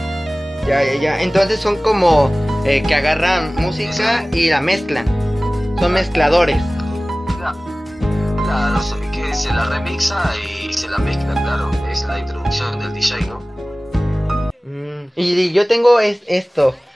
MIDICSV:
0, 0, Header, 1, 7, 480
1, 0, Start_track
1, 0, Tempo, 739827
1, 1368, Time_signature, 4, 2, 24, 8
1, 9410, End_track
2, 0, Start_track
2, 0, Title_t, "Upright piano"
2, 0, Program_c, 0, 0
2, 1613, Note_on_c, 0, 83, 94
2, 1847, Note_on_c, 0, 80, 88
2, 1857, Note_off_c, 0, 83, 0
2, 2203, Note_on_c, 0, 78, 73
2, 2217, Note_off_c, 0, 80, 0
2, 2314, Note_on_c, 0, 80, 77
2, 2316, Note_off_c, 0, 78, 0
2, 2773, Note_off_c, 0, 80, 0
2, 3516, Note_on_c, 0, 83, 92
2, 3748, Note_on_c, 0, 80, 91
2, 3767, Note_off_c, 0, 83, 0
2, 3989, Note_on_c, 0, 78, 81
2, 4003, Note_off_c, 0, 80, 0
2, 4229, Note_on_c, 0, 80, 90
2, 4244, Note_off_c, 0, 78, 0
2, 4600, Note_on_c, 0, 83, 91
2, 4607, Note_off_c, 0, 80, 0
2, 4707, Note_off_c, 0, 83, 0
2, 4716, Note_on_c, 0, 83, 79
2, 5054, Note_off_c, 0, 83, 0
2, 5438, Note_on_c, 0, 84, 96
2, 5664, Note_off_c, 0, 84, 0
2, 5678, Note_on_c, 0, 80, 89
2, 6044, Note_on_c, 0, 78, 79
2, 6052, Note_off_c, 0, 80, 0
2, 6161, Note_on_c, 0, 80, 82
2, 6167, Note_off_c, 0, 78, 0
2, 6617, Note_off_c, 0, 80, 0
2, 7371, Note_on_c, 0, 80, 109
2, 7843, Note_on_c, 0, 77, 79
2, 7863, Note_off_c, 0, 80, 0
2, 8078, Note_on_c, 0, 80, 91
2, 8092, Note_off_c, 0, 77, 0
2, 8777, Note_off_c, 0, 80, 0
2, 9275, Note_on_c, 0, 87, 111
2, 9410, Note_off_c, 0, 87, 0
2, 9410, End_track
3, 0, Start_track
3, 0, Title_t, "Fiddle"
3, 0, Program_c, 1, 110
3, 0, Note_on_c, 1, 77, 101
3, 168, Note_on_c, 1, 75, 93
3, 178, Note_off_c, 1, 77, 0
3, 406, Note_on_c, 1, 73, 94
3, 415, Note_off_c, 1, 75, 0
3, 642, Note_on_c, 1, 70, 88
3, 651, Note_off_c, 1, 73, 0
3, 1364, Note_off_c, 1, 70, 0
3, 9410, End_track
4, 0, Start_track
4, 0, Title_t, "Steel-string acoustic guitar"
4, 0, Program_c, 2, 25
4, 0, Note_on_c, 2, 54, 67
4, 0, Note_on_c, 2, 61, 60
4, 0, Note_on_c, 2, 63, 66
4, 0, Note_on_c, 2, 70, 69
4, 642, Note_off_c, 2, 70, 0
4, 647, Note_off_c, 2, 54, 0
4, 649, Note_off_c, 2, 63, 0
4, 650, Note_on_c, 2, 70, 60
4, 651, Note_off_c, 2, 61, 0
4, 657, Note_on_c, 2, 63, 54
4, 663, Note_on_c, 2, 61, 47
4, 889, Note_off_c, 2, 70, 0
4, 892, Note_off_c, 2, 63, 0
4, 892, Note_on_c, 2, 54, 66
4, 894, Note_off_c, 2, 61, 0
4, 902, Note_on_c, 2, 61, 65
4, 903, Note_on_c, 2, 63, 69
4, 907, Note_on_c, 2, 70, 69
4, 1117, Note_off_c, 2, 70, 0
4, 1125, Note_on_c, 2, 70, 61
4, 1126, Note_off_c, 2, 63, 0
4, 1130, Note_off_c, 2, 54, 0
4, 1130, Note_off_c, 2, 61, 0
4, 1134, Note_on_c, 2, 63, 53
4, 1138, Note_on_c, 2, 61, 49
4, 1353, Note_off_c, 2, 63, 0
4, 1354, Note_on_c, 2, 44, 86
4, 1358, Note_off_c, 2, 61, 0
4, 1358, Note_on_c, 2, 51, 91
4, 1359, Note_on_c, 2, 56, 95
4, 1361, Note_on_c, 2, 59, 88
4, 1361, Note_on_c, 2, 63, 85
4, 1362, Note_off_c, 2, 70, 0
4, 1365, Note_on_c, 2, 68, 96
4, 1839, Note_off_c, 2, 56, 0
4, 1840, Note_off_c, 2, 44, 0
4, 1842, Note_off_c, 2, 51, 0
4, 1842, Note_on_c, 2, 56, 57
4, 1843, Note_off_c, 2, 59, 0
4, 1847, Note_off_c, 2, 63, 0
4, 1849, Note_on_c, 2, 63, 62
4, 1850, Note_on_c, 2, 59, 57
4, 1856, Note_off_c, 2, 68, 0
4, 1859, Note_on_c, 2, 68, 61
4, 2068, Note_off_c, 2, 68, 0
4, 2076, Note_on_c, 2, 68, 47
4, 2077, Note_off_c, 2, 63, 0
4, 2080, Note_off_c, 2, 59, 0
4, 2084, Note_off_c, 2, 56, 0
4, 2085, Note_on_c, 2, 63, 50
4, 2088, Note_on_c, 2, 59, 49
4, 2091, Note_on_c, 2, 56, 41
4, 2311, Note_off_c, 2, 56, 0
4, 2315, Note_off_c, 2, 68, 0
4, 2315, Note_on_c, 2, 44, 76
4, 2316, Note_off_c, 2, 63, 0
4, 2317, Note_on_c, 2, 51, 75
4, 2318, Note_off_c, 2, 59, 0
4, 2319, Note_on_c, 2, 56, 80
4, 2323, Note_on_c, 2, 63, 87
4, 2323, Note_on_c, 2, 68, 77
4, 2325, Note_on_c, 2, 59, 82
4, 2557, Note_off_c, 2, 68, 0
4, 2558, Note_off_c, 2, 63, 0
4, 2560, Note_off_c, 2, 44, 0
4, 2560, Note_off_c, 2, 59, 0
4, 2561, Note_off_c, 2, 51, 0
4, 2562, Note_off_c, 2, 56, 0
4, 2565, Note_on_c, 2, 63, 46
4, 2565, Note_on_c, 2, 68, 53
4, 2568, Note_on_c, 2, 59, 45
4, 2572, Note_on_c, 2, 56, 41
4, 3043, Note_off_c, 2, 59, 0
4, 3046, Note_off_c, 2, 68, 0
4, 3047, Note_off_c, 2, 63, 0
4, 3049, Note_on_c, 2, 63, 51
4, 3049, Note_on_c, 2, 68, 49
4, 3051, Note_off_c, 2, 56, 0
4, 3051, Note_on_c, 2, 59, 49
4, 3054, Note_on_c, 2, 56, 45
4, 3284, Note_off_c, 2, 59, 0
4, 3285, Note_off_c, 2, 56, 0
4, 3285, Note_off_c, 2, 63, 0
4, 3285, Note_off_c, 2, 68, 0
4, 3287, Note_on_c, 2, 51, 83
4, 3288, Note_on_c, 2, 44, 81
4, 3292, Note_on_c, 2, 59, 90
4, 3293, Note_on_c, 2, 56, 91
4, 3293, Note_on_c, 2, 63, 87
4, 3293, Note_on_c, 2, 68, 88
4, 3764, Note_off_c, 2, 56, 0
4, 3765, Note_off_c, 2, 51, 0
4, 3766, Note_off_c, 2, 44, 0
4, 3766, Note_off_c, 2, 59, 0
4, 3767, Note_on_c, 2, 56, 53
4, 3773, Note_on_c, 2, 59, 58
4, 3775, Note_off_c, 2, 63, 0
4, 3778, Note_on_c, 2, 63, 63
4, 3783, Note_off_c, 2, 68, 0
4, 3785, Note_on_c, 2, 68, 61
4, 3995, Note_off_c, 2, 68, 0
4, 3997, Note_off_c, 2, 63, 0
4, 4000, Note_off_c, 2, 59, 0
4, 4003, Note_on_c, 2, 68, 51
4, 4005, Note_off_c, 2, 56, 0
4, 4005, Note_on_c, 2, 63, 47
4, 4008, Note_on_c, 2, 59, 46
4, 4015, Note_on_c, 2, 56, 44
4, 4242, Note_off_c, 2, 59, 0
4, 4243, Note_off_c, 2, 68, 0
4, 4244, Note_off_c, 2, 56, 0
4, 4244, Note_off_c, 2, 63, 0
4, 4246, Note_on_c, 2, 51, 77
4, 4248, Note_on_c, 2, 44, 79
4, 4250, Note_on_c, 2, 59, 85
4, 4251, Note_on_c, 2, 56, 78
4, 4257, Note_on_c, 2, 63, 79
4, 4257, Note_on_c, 2, 68, 81
4, 4470, Note_off_c, 2, 68, 0
4, 4474, Note_off_c, 2, 63, 0
4, 4478, Note_on_c, 2, 68, 57
4, 4482, Note_off_c, 2, 59, 0
4, 4482, Note_on_c, 2, 63, 46
4, 4485, Note_off_c, 2, 51, 0
4, 4486, Note_off_c, 2, 44, 0
4, 4486, Note_off_c, 2, 56, 0
4, 4490, Note_on_c, 2, 59, 45
4, 4494, Note_on_c, 2, 56, 43
4, 5191, Note_on_c, 2, 44, 89
4, 5192, Note_off_c, 2, 56, 0
4, 5192, Note_off_c, 2, 63, 0
4, 5194, Note_on_c, 2, 51, 85
4, 5194, Note_on_c, 2, 56, 90
4, 5199, Note_off_c, 2, 59, 0
4, 5199, Note_off_c, 2, 68, 0
4, 5200, Note_on_c, 2, 63, 93
4, 5201, Note_on_c, 2, 68, 98
4, 5202, Note_on_c, 2, 60, 84
4, 5677, Note_off_c, 2, 44, 0
4, 5679, Note_off_c, 2, 51, 0
4, 5682, Note_off_c, 2, 63, 0
4, 5683, Note_off_c, 2, 56, 0
4, 5683, Note_off_c, 2, 60, 0
4, 5686, Note_on_c, 2, 56, 63
4, 5692, Note_off_c, 2, 68, 0
4, 5693, Note_on_c, 2, 60, 60
4, 5693, Note_on_c, 2, 63, 58
4, 5695, Note_on_c, 2, 68, 67
4, 5921, Note_off_c, 2, 68, 0
4, 5925, Note_off_c, 2, 56, 0
4, 5928, Note_off_c, 2, 60, 0
4, 5928, Note_off_c, 2, 63, 0
4, 5929, Note_on_c, 2, 68, 55
4, 5936, Note_on_c, 2, 63, 50
4, 5939, Note_on_c, 2, 60, 50
4, 5943, Note_on_c, 2, 56, 42
4, 6166, Note_off_c, 2, 68, 0
4, 6167, Note_off_c, 2, 56, 0
4, 6168, Note_off_c, 2, 60, 0
4, 6170, Note_off_c, 2, 63, 0
4, 6171, Note_on_c, 2, 44, 74
4, 6172, Note_on_c, 2, 51, 79
4, 6175, Note_on_c, 2, 56, 82
4, 6176, Note_on_c, 2, 60, 84
4, 6179, Note_on_c, 2, 68, 93
4, 6182, Note_on_c, 2, 63, 80
4, 6397, Note_off_c, 2, 68, 0
4, 6400, Note_off_c, 2, 60, 0
4, 6400, Note_off_c, 2, 63, 0
4, 6402, Note_off_c, 2, 56, 0
4, 6405, Note_on_c, 2, 68, 53
4, 6408, Note_off_c, 2, 44, 0
4, 6408, Note_off_c, 2, 51, 0
4, 6408, Note_on_c, 2, 60, 47
4, 6408, Note_on_c, 2, 63, 52
4, 6410, Note_on_c, 2, 56, 40
4, 7118, Note_off_c, 2, 56, 0
4, 7120, Note_on_c, 2, 56, 88
4, 7122, Note_on_c, 2, 49, 81
4, 7124, Note_off_c, 2, 60, 0
4, 7125, Note_off_c, 2, 63, 0
4, 7127, Note_on_c, 2, 61, 93
4, 7128, Note_off_c, 2, 68, 0
4, 7128, Note_on_c, 2, 65, 92
4, 7130, Note_on_c, 2, 68, 90
4, 7595, Note_off_c, 2, 61, 0
4, 7599, Note_off_c, 2, 56, 0
4, 7601, Note_off_c, 2, 65, 0
4, 7602, Note_on_c, 2, 56, 58
4, 7603, Note_on_c, 2, 61, 57
4, 7604, Note_off_c, 2, 49, 0
4, 7608, Note_on_c, 2, 65, 65
4, 7613, Note_off_c, 2, 68, 0
4, 7615, Note_on_c, 2, 68, 64
4, 7830, Note_off_c, 2, 68, 0
4, 7837, Note_off_c, 2, 65, 0
4, 7838, Note_on_c, 2, 68, 50
4, 7843, Note_off_c, 2, 61, 0
4, 7844, Note_off_c, 2, 56, 0
4, 7845, Note_on_c, 2, 65, 51
4, 7850, Note_on_c, 2, 61, 40
4, 8079, Note_off_c, 2, 61, 0
4, 8079, Note_off_c, 2, 65, 0
4, 8082, Note_off_c, 2, 68, 0
4, 8084, Note_on_c, 2, 49, 78
4, 8084, Note_on_c, 2, 56, 73
4, 8087, Note_on_c, 2, 61, 71
4, 8087, Note_on_c, 2, 65, 77
4, 8091, Note_on_c, 2, 68, 89
4, 8309, Note_off_c, 2, 68, 0
4, 8316, Note_off_c, 2, 65, 0
4, 8317, Note_on_c, 2, 68, 48
4, 8319, Note_off_c, 2, 61, 0
4, 8324, Note_on_c, 2, 65, 45
4, 8325, Note_off_c, 2, 49, 0
4, 8325, Note_off_c, 2, 56, 0
4, 8327, Note_on_c, 2, 61, 42
4, 8796, Note_off_c, 2, 68, 0
4, 8798, Note_off_c, 2, 61, 0
4, 8798, Note_on_c, 2, 68, 53
4, 8800, Note_off_c, 2, 65, 0
4, 8806, Note_on_c, 2, 61, 42
4, 8807, Note_on_c, 2, 65, 49
4, 9032, Note_on_c, 2, 44, 84
4, 9034, Note_off_c, 2, 68, 0
4, 9036, Note_on_c, 2, 56, 83
4, 9039, Note_off_c, 2, 61, 0
4, 9039, Note_off_c, 2, 65, 0
4, 9039, Note_on_c, 2, 51, 84
4, 9041, Note_on_c, 2, 59, 84
4, 9042, Note_on_c, 2, 63, 89
4, 9042, Note_on_c, 2, 68, 90
4, 9410, Note_off_c, 2, 44, 0
4, 9410, Note_off_c, 2, 51, 0
4, 9410, Note_off_c, 2, 56, 0
4, 9410, Note_off_c, 2, 59, 0
4, 9410, Note_off_c, 2, 63, 0
4, 9410, Note_off_c, 2, 68, 0
4, 9410, End_track
5, 0, Start_track
5, 0, Title_t, "Upright piano"
5, 0, Program_c, 3, 0
5, 0, Note_on_c, 3, 58, 60
5, 0, Note_on_c, 3, 61, 56
5, 410, Note_off_c, 3, 58, 0
5, 415, Note_off_c, 3, 61, 0
5, 420, Note_on_c, 3, 58, 58
5, 424, Note_on_c, 3, 61, 59
5, 426, Note_on_c, 3, 66, 62
5, 1369, Note_on_c, 3, 59, 77
5, 1375, Note_on_c, 3, 68, 63
5, 1420, Note_off_c, 3, 58, 0
5, 1422, Note_off_c, 3, 61, 0
5, 1423, Note_off_c, 3, 66, 0
5, 1600, Note_off_c, 3, 59, 0
5, 1610, Note_on_c, 3, 59, 57
5, 1836, Note_off_c, 3, 68, 0
5, 1846, Note_on_c, 3, 68, 66
5, 2318, Note_off_c, 3, 59, 0
5, 2328, Note_on_c, 3, 59, 62
5, 3052, Note_on_c, 3, 63, 56
5, 3280, Note_off_c, 3, 59, 0
5, 3281, Note_off_c, 3, 68, 0
5, 3290, Note_on_c, 3, 59, 71
5, 3291, Note_on_c, 3, 68, 64
5, 3526, Note_off_c, 3, 59, 0
5, 3536, Note_on_c, 3, 59, 59
5, 3758, Note_off_c, 3, 68, 0
5, 3768, Note_on_c, 3, 68, 63
5, 4238, Note_off_c, 3, 59, 0
5, 4248, Note_on_c, 3, 59, 64
5, 4959, Note_off_c, 3, 63, 0
5, 4968, Note_on_c, 3, 63, 57
5, 5201, Note_off_c, 3, 68, 0
5, 5206, Note_off_c, 3, 59, 0
5, 5208, Note_on_c, 3, 60, 73
5, 5210, Note_on_c, 3, 68, 66
5, 5254, Note_off_c, 3, 63, 0
5, 5442, Note_off_c, 3, 60, 0
5, 5452, Note_on_c, 3, 60, 61
5, 5678, Note_off_c, 3, 68, 0
5, 5688, Note_on_c, 3, 68, 66
5, 6163, Note_off_c, 3, 60, 0
5, 6172, Note_on_c, 3, 60, 66
5, 6894, Note_on_c, 3, 63, 58
5, 7121, Note_off_c, 3, 68, 0
5, 7128, Note_on_c, 3, 53, 75
5, 7131, Note_on_c, 3, 68, 64
5, 7177, Note_off_c, 3, 60, 0
5, 7177, Note_off_c, 3, 63, 0
5, 7369, Note_on_c, 3, 56, 57
5, 7604, Note_off_c, 3, 68, 0
5, 7613, Note_on_c, 3, 68, 65
5, 8080, Note_off_c, 3, 56, 0
5, 8090, Note_on_c, 3, 56, 59
5, 8809, Note_on_c, 3, 61, 58
5, 9039, Note_off_c, 3, 68, 0
5, 9042, Note_on_c, 3, 51, 69
5, 9048, Note_off_c, 3, 53, 0
5, 9049, Note_on_c, 3, 68, 64
5, 9096, Note_off_c, 3, 61, 0
5, 9097, Note_off_c, 3, 56, 0
5, 9287, Note_on_c, 3, 59, 57
5, 9410, Note_off_c, 3, 51, 0
5, 9410, Note_off_c, 3, 59, 0
5, 9410, Note_off_c, 3, 68, 0
5, 9410, End_track
6, 0, Start_track
6, 0, Title_t, "Upright bass"
6, 0, Program_c, 4, 32
6, 0, Note_on_c, 4, 39, 98
6, 381, Note_off_c, 4, 39, 0
6, 410, Note_on_c, 4, 34, 84
6, 1342, Note_off_c, 4, 34, 0
6, 1362, Note_on_c, 4, 32, 92
6, 2297, Note_off_c, 4, 32, 0
6, 2322, Note_on_c, 4, 39, 81
6, 3256, Note_off_c, 4, 39, 0
6, 3287, Note_on_c, 4, 32, 98
6, 4219, Note_off_c, 4, 32, 0
6, 4245, Note_on_c, 4, 39, 84
6, 5178, Note_off_c, 4, 39, 0
6, 5209, Note_on_c, 4, 32, 104
6, 6140, Note_off_c, 4, 32, 0
6, 6168, Note_on_c, 4, 39, 84
6, 7100, Note_off_c, 4, 39, 0
6, 7126, Note_on_c, 4, 37, 93
6, 8060, Note_off_c, 4, 37, 0
6, 8084, Note_on_c, 4, 32, 80
6, 9020, Note_off_c, 4, 32, 0
6, 9048, Note_on_c, 4, 32, 96
6, 9410, Note_off_c, 4, 32, 0
6, 9410, End_track
7, 0, Start_track
7, 0, Title_t, "Drums"
7, 408, Note_on_c, 9, 36, 68
7, 473, Note_off_c, 9, 36, 0
7, 882, Note_on_c, 9, 38, 90
7, 947, Note_off_c, 9, 38, 0
7, 1366, Note_on_c, 9, 36, 81
7, 1366, Note_on_c, 9, 38, 25
7, 1366, Note_on_c, 9, 49, 76
7, 1431, Note_off_c, 9, 36, 0
7, 1431, Note_off_c, 9, 38, 0
7, 1431, Note_off_c, 9, 49, 0
7, 1602, Note_on_c, 9, 38, 28
7, 1667, Note_off_c, 9, 38, 0
7, 1723, Note_on_c, 9, 38, 25
7, 1787, Note_off_c, 9, 38, 0
7, 1842, Note_on_c, 9, 38, 84
7, 1845, Note_on_c, 9, 36, 64
7, 1907, Note_off_c, 9, 38, 0
7, 1910, Note_off_c, 9, 36, 0
7, 1961, Note_on_c, 9, 38, 28
7, 2025, Note_off_c, 9, 38, 0
7, 2079, Note_on_c, 9, 38, 28
7, 2144, Note_off_c, 9, 38, 0
7, 2202, Note_on_c, 9, 38, 25
7, 2267, Note_off_c, 9, 38, 0
7, 2321, Note_on_c, 9, 38, 25
7, 2324, Note_on_c, 9, 36, 88
7, 2385, Note_off_c, 9, 38, 0
7, 2389, Note_off_c, 9, 36, 0
7, 2565, Note_on_c, 9, 38, 27
7, 2630, Note_off_c, 9, 38, 0
7, 2687, Note_on_c, 9, 38, 25
7, 2752, Note_off_c, 9, 38, 0
7, 2805, Note_on_c, 9, 36, 71
7, 2806, Note_on_c, 9, 38, 91
7, 2870, Note_off_c, 9, 36, 0
7, 2870, Note_off_c, 9, 38, 0
7, 2928, Note_on_c, 9, 38, 28
7, 2993, Note_off_c, 9, 38, 0
7, 3048, Note_on_c, 9, 38, 28
7, 3113, Note_off_c, 9, 38, 0
7, 3286, Note_on_c, 9, 36, 85
7, 3287, Note_on_c, 9, 38, 26
7, 3351, Note_off_c, 9, 36, 0
7, 3352, Note_off_c, 9, 38, 0
7, 3407, Note_on_c, 9, 38, 27
7, 3472, Note_off_c, 9, 38, 0
7, 3529, Note_on_c, 9, 38, 28
7, 3594, Note_off_c, 9, 38, 0
7, 3648, Note_on_c, 9, 38, 25
7, 3713, Note_off_c, 9, 38, 0
7, 3767, Note_on_c, 9, 36, 65
7, 3770, Note_on_c, 9, 38, 84
7, 3832, Note_off_c, 9, 36, 0
7, 3835, Note_off_c, 9, 38, 0
7, 3885, Note_on_c, 9, 38, 29
7, 3950, Note_off_c, 9, 38, 0
7, 4004, Note_on_c, 9, 38, 28
7, 4069, Note_off_c, 9, 38, 0
7, 4246, Note_on_c, 9, 38, 28
7, 4248, Note_on_c, 9, 36, 84
7, 4311, Note_off_c, 9, 38, 0
7, 4313, Note_off_c, 9, 36, 0
7, 4490, Note_on_c, 9, 38, 27
7, 4555, Note_off_c, 9, 38, 0
7, 4729, Note_on_c, 9, 36, 72
7, 4732, Note_on_c, 9, 38, 89
7, 4794, Note_off_c, 9, 36, 0
7, 4796, Note_off_c, 9, 38, 0
7, 4852, Note_on_c, 9, 38, 28
7, 4917, Note_off_c, 9, 38, 0
7, 4973, Note_on_c, 9, 38, 29
7, 5038, Note_off_c, 9, 38, 0
7, 5209, Note_on_c, 9, 36, 85
7, 5209, Note_on_c, 9, 38, 28
7, 5274, Note_off_c, 9, 36, 0
7, 5274, Note_off_c, 9, 38, 0
7, 5453, Note_on_c, 9, 38, 29
7, 5518, Note_off_c, 9, 38, 0
7, 5568, Note_on_c, 9, 38, 27
7, 5633, Note_off_c, 9, 38, 0
7, 5686, Note_on_c, 9, 36, 62
7, 5686, Note_on_c, 9, 38, 85
7, 5750, Note_off_c, 9, 38, 0
7, 5751, Note_off_c, 9, 36, 0
7, 5807, Note_on_c, 9, 38, 27
7, 5872, Note_off_c, 9, 38, 0
7, 5926, Note_on_c, 9, 38, 27
7, 5991, Note_off_c, 9, 38, 0
7, 6165, Note_on_c, 9, 36, 85
7, 6166, Note_on_c, 9, 38, 27
7, 6230, Note_off_c, 9, 36, 0
7, 6231, Note_off_c, 9, 38, 0
7, 6288, Note_on_c, 9, 38, 27
7, 6353, Note_off_c, 9, 38, 0
7, 6407, Note_on_c, 9, 38, 30
7, 6472, Note_off_c, 9, 38, 0
7, 6646, Note_on_c, 9, 36, 70
7, 6646, Note_on_c, 9, 38, 91
7, 6710, Note_off_c, 9, 36, 0
7, 6711, Note_off_c, 9, 38, 0
7, 6767, Note_on_c, 9, 38, 28
7, 6832, Note_off_c, 9, 38, 0
7, 6887, Note_on_c, 9, 38, 29
7, 6951, Note_off_c, 9, 38, 0
7, 7124, Note_on_c, 9, 36, 80
7, 7128, Note_on_c, 9, 38, 26
7, 7189, Note_off_c, 9, 36, 0
7, 7193, Note_off_c, 9, 38, 0
7, 7366, Note_on_c, 9, 38, 30
7, 7431, Note_off_c, 9, 38, 0
7, 7605, Note_on_c, 9, 36, 67
7, 7608, Note_on_c, 9, 38, 84
7, 7670, Note_off_c, 9, 36, 0
7, 7673, Note_off_c, 9, 38, 0
7, 7731, Note_on_c, 9, 38, 27
7, 7796, Note_off_c, 9, 38, 0
7, 7847, Note_on_c, 9, 38, 28
7, 7912, Note_off_c, 9, 38, 0
7, 8086, Note_on_c, 9, 36, 84
7, 8088, Note_on_c, 9, 38, 28
7, 8151, Note_off_c, 9, 36, 0
7, 8153, Note_off_c, 9, 38, 0
7, 8331, Note_on_c, 9, 38, 26
7, 8396, Note_off_c, 9, 38, 0
7, 8567, Note_on_c, 9, 36, 69
7, 8570, Note_on_c, 9, 38, 89
7, 8632, Note_off_c, 9, 36, 0
7, 8635, Note_off_c, 9, 38, 0
7, 8692, Note_on_c, 9, 38, 27
7, 8756, Note_off_c, 9, 38, 0
7, 8813, Note_on_c, 9, 38, 26
7, 8878, Note_off_c, 9, 38, 0
7, 9048, Note_on_c, 9, 36, 85
7, 9051, Note_on_c, 9, 38, 28
7, 9113, Note_off_c, 9, 36, 0
7, 9115, Note_off_c, 9, 38, 0
7, 9165, Note_on_c, 9, 38, 28
7, 9230, Note_off_c, 9, 38, 0
7, 9284, Note_on_c, 9, 38, 28
7, 9349, Note_off_c, 9, 38, 0
7, 9410, End_track
0, 0, End_of_file